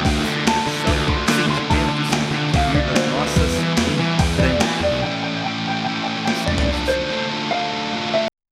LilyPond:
<<
  \new Staff \with { instrumentName = "Clean electric guitar" } { \time 4/4 \key d \dorian \tempo 4 = 145 g''4 a''4. c'''8 r8 c'''8 | a''8 r8 g''4 f''8 d''8 c''8 b'8~ | b'4. r8 g''8 d''8 g''8 d''8 | g''8 g''8 g''8 g''8 g''8 g''8 g''8 d''8 |
r8 c''4 r8 f''4. e''8 | }
  \new Staff \with { instrumentName = "Distorted electric guitar" } { \time 4/4 \key d \dorian <d a d' f'>4 <d a d' f'>8 <a d' f'>8 <d a d' f'>4 <d a d' f'>8 <a d' f'>8 | <d a d' f'>4 <d a d' f'>8 <a d' f'>8 <d a d' f'>4 <d a d' f'>8 <a d' f'>8 | <e g b e'>4 <e g b e'>8 <g b e'>8 <e g b e'>4 <e g b e'>8 <g b e'>8 | <a, e a cis' e'>4 <a, e a cis' e'>8 <a cis' e'>8 <e a cis' e'>4 <e a cis' e'>8 <a cis' e'>8 |
<d a d' f' a'>8 <d' f' a'>8 <a d' f' a'>8 <d' f' a'>8 <d a d' f' a'>4 <a d' f' a'>8 <d' f' a'>8 | }
  \new Staff \with { instrumentName = "Picked electric bass" } { \clef bass \time 4/4 \key d \dorian d,8 d8 d,16 r16 d8 d,8 d16 d,16 d8 d,16 d16 | d,8 d8 d,16 r16 d8 d,8 d16 d,16 d8 d,16 d,16 | e,8 e8 e,16 r16 e8 e,8 e16 e,16 e8 e,16 b,,16 | r1 |
r1 | }
  \new DrumStaff \with { instrumentName = "Drums" } \drummode { \time 4/4 <hho bd>4 <hho sn>4 <hho bd>8 bd8 <hho sn>4 | <hho bd>4 <hho sn>16 sn8. <hho bd>8 bd8 <hho sn>4 | <hho bd>4 <hho sn>4 <hho bd>8 bd8 <hho sn>4 | r4 r4 r4 sn8 toml16 tomfh16 |
r4 r4 r4 r4 | }
>>